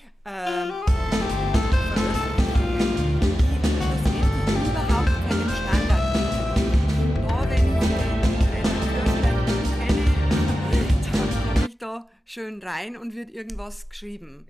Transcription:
0.46 F4
0.70 G4
0.82 G#4
0.87 F1 F3 A3 C4 E4 A4 C5 E5 A5 C6, kick, closed hi-hat
1.12 C4 E4 F4 A4, snare, closed hi-hat
1.21 G4
1.29 G1, closed hi-hat
1.54 A1 C4 E4 F4 A4, kick, snare, closed hi-hat
1.70 F1 C4 D#4 C5 D#5, kick, closed hi-hat
1.96 C4 D#4 F4 A4, snare, closed hi-hat
2.14 C2 A4, closed hi-hat
2.38 B1 C4 D#4 F4 G4 A4, kick, snare, closed hi-hat
2.54 A#1 A#2 G3 A#3 D4 F4 G4 D5 F5 G5, kick, closed hi-hat
2.79 A#3 D4 F4 G4, snare, closed hi-hat
2.97 D2, closed hi-hat
3.21 F2 A#3 D4 F4 G4, kick, snare, closed hi-hat
3.39 D2 D3 F#3 C4 A4 C5 F#5, kick, closed hi-hat
3.63 A#3 C4 D4 F#4, snare, closed hi-hat
3.80 C2 F#4, closed hi-hat
4.05 A#1 A#3 C4 D4 F#4 G4, kick, snare, closed hi-hat
4.22 G1 G2 F3 G3 G4 A4 F5 G5, kick, closed hi-hat
4.47 A#3 D4 F4 G4, snare, closed hi-hat
4.55 G4
4.65 A#1, closed hi-hat
4.89 D2 A#3 D4 F4 G4 A4, kick, snare, closed hi-hat
5.07 F2 C5, kick, closed hi-hat
5.31 A#3 D4 F4 G4 A#4, snare, closed hi-hat
5.48 F1 C5, closed hi-hat
5.72 A#3 D4 F4 A4 D5, kick, snare, closed hi-hat
5.89 C2 C3 E3 C4 C5 E5 G5, kick, closed hi-hat
6.14 A#3 C4 E4 G4, snare, closed hi-hat
6.32 A1, closed hi-hat
6.55 A#1 A#3 C4 E4 G4, kick, snare, closed hi-hat
6.74 D2, kick, snare
6.88 snare
6.98 A#3 C4 E4 A4
7.15 G1 E4 C5, mid tom
7.29 floor tom
7.39 F#1 G4 E5, floor tom
7.57 F1 G3 A3 E4 C5 E5 A5, kick, closed hi-hat
7.81 A3 C4 E4 F4 A4, snare, closed hi-hat
7.98 A1, closed hi-hat
8.23 A3 C4 E4 F4 C5, kick, snare, closed hi-hat
8.41 F1 G3 A3 D#4 D#5, kick, closed hi-hat
8.64 C4 D#4 F4 A4, snare, closed hi-hat
8.81 C2, closed hi-hat
9.06 B1 C4 D#4 F4 G4 A4, kick, snare, closed hi-hat
9.23 A#1 A#2 G3 C4 D4 G4 A#4 D5 G5 A#5, kick, closed hi-hat
9.47 A#3 D4 F4 G4, snare, closed hi-hat
9.65 C2, closed hi-hat
9.89 A#3 D4 F4 G4, kick, snare, closed hi-hat
10.06 D2 D3 A#3 C4 F#4 C5 F#5 A#5, kick, closed hi-hat
10.31 E2 A#3 C4 D4 F#4, snare, closed hi-hat
10.48 F#2, closed hi-hat
10.72 G#1 A#3 C4 D4 F#4, kick, snare, closed hi-hat
10.89 G1 G2 F5 G5, kick, closed hi-hat
11.13 A#3 D4 F4 G4, snare, closed hi-hat
11.31 A1, closed hi-hat
11.56 A#3 D4 F4 A4 A#4 C5, kick, snare, closed hi-hat

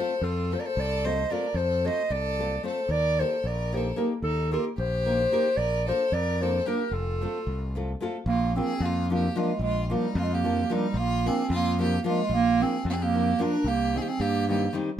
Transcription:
Already playing: A3 A4 C5
0.00 C4 F4 A4
0.21 F2 F4 A4
0.51 A3 C4 F4 A4 C5
0.59 A#4 D5
0.66 A4 C5
0.77 C2 A4 D5
1.05 A3 C4 F4 A4 C5 D#5
1.30 A3 C4 F4 A4 A#4 D5
1.54 F2 A4 C5
1.84 A3 C4 F4 A4 C5 D#5
2.10 C2 A4 D5
2.39 A3 C4 F4 A4
2.63 A3 C4 F4 A4 C5
2.89 D#2 A#4 D5
3.18 A#3 D#4 G4 A4 A#4 C5
3.44 A#1 A#4 D5
3.72 A#3 D#4 G4 A#4 C5
3.77 A4
3.96 A#3 D#4 G4 A#4
4.22 D#2 D#4 A4
4.52 A#3 D#4 F4 G4 A4 A#4
4.78 A#1 G4 C5
5.06 A#3 D#4 G4 A#4
5.32 A#3 D#4 G4 A#4
5.57 A#1 A#4 D5
5.87 A#3 D4 F4 A4 A#4 C5
6.12 F2 A#4 D5
6.41 A#3 D4 F4 A4 A#4 C5
6.66 A#3 D4 F4 G4 A#4
6.91 F1 F4 A4
7.21 A3 C4 F4 A4
7.47 C2
7.75 A3 C4 F4 A4
8.00 A3 C4 F4 A4
8.26 A#1 A#3 F4
8.56 F3 A#3 C4 D4 F4 G#4
8.80 F2 A#3
8.85 F4
9.10 F3 A#3 D4 F4
9.14 G4
9.35 F3 G#3 A#3 D4 F4
9.59 A#1 G#3
9.64 F4
9.83 G#3 F4
9.90 F3 G3 A#3 D4 D#4 F4
10.15 F2 A#3 F4
10.24 G#3 F4
10.33 A#3 G4
10.44 F3 A#3 D4 F4
10.70 F3 G3 A#3 D4 D#4 F4
10.94 A#1 F4
10.99 A#3
11.24 F3 A#3 D4 F4 G#4
11.28 C4
11.50 F2 F4
11.55 A#3
11.79 F3 A#3 D4 F4 G4
12.04 F3 A#3 D4 F4
12.10 G#3
12.29 A#1 F4
12.34 A#3
12.59 F3 A#3 C4 D4 F4 G#4
12.85 F2 F4
12.89 A#3 C4 G#4
13.02 A#3 G4
13.14 F3 A#3 D4 F4
13.39 F3 A#3 D4 F4 A#4
13.43 D4
13.64 C2 A#3 G4
13.93 D#3 G3 C4 D#4 G#4
14.01 A#3 G4
14.08 C4 G#4
14.20 G2 A#3 G4
14.48 D#3 G3 A#3 C4 D#4 G4
14.73 D#3 G3 C4 D#4

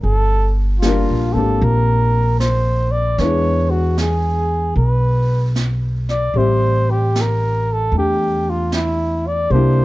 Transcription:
0.03 G1 A4, brush sweep
0.80 G3 A#3 F4, snare, hi-hat pedal
0.85 D4 F4 A#4
1.10 A#1
1.33 G#1 A#3 C4 D4 A4
1.38 G4
1.60 A#1, brush sweep
1.64 A#4
2.40 C5, snare, hi-hat pedal
2.92 D5
3.18 E2 G#3 B3 D4 E4 B4 C#5, brush sweep, snare
3.70 F#4
3.98 G#4, snare, hi-hat pedal
4.76 B1 B4, brush sweep
5.56 snare, hi-hat pedal
6.09 D5, snare
6.34 A1 G3 C4 G4 C5 E5, brush sweep
6.91 G4
7.16 snare, hi-hat pedal
7.21 A#4
7.73 A4
7.92 E2 A3, brush sweep
7.96 D4 G4
8.50 F4
8.72 E4, snare, hi-hat pedal
9.27 D5
9.50 C2 G3 A#3 D4 C5, brush sweep
9.55 E4 G4

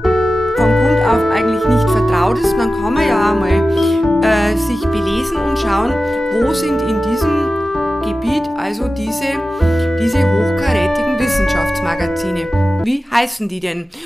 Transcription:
Already playing: F#6
0.04 E2 F#4 A4
0.55 A1 D4 B4
0.85 D4
1.07 E4 A4
1.12 E2
1.38 E4
1.61 A1 D4 A4
1.87 E4 F#4
2.40 E4
2.44 E2 G4
2.96 B1 D4 G4
3.23 D4
3.49 E2 E4 G4
3.76 E4
4.03 B1 D4
4.29 D4 E4
4.55 E4
4.81 E2 E4 G4
5.35 B1 D4 G4
5.62 E4
5.88 E2 D4 B4
6.41 B1 C#4 A4
6.68 D4
6.94 D4
7.21 E2 E4 G4
7.75 B1 D4
8.01 E4
8.27 E2 D4
8.80 B1 C#4
9.07 D4
9.33 D4 G4
9.60 E2 E4 B4
10.13 F#2 D4 B4
10.40 E4
10.67 E2 D4 D5
11.20 F#2 C#4 C#5
11.46 D4
11.74 D4
11.99 E2 E4 B4
12.52 F#2 D4
12.79 E4

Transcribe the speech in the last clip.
von Grund auf eigentlich nicht vertraut ist, dann kann man ja auch mal äh, sich belesen und schauen, wo sind in diesem Gebiet also diese, diese hochkarätigen Wissenschaftsmagazine. Wie heißen die denn?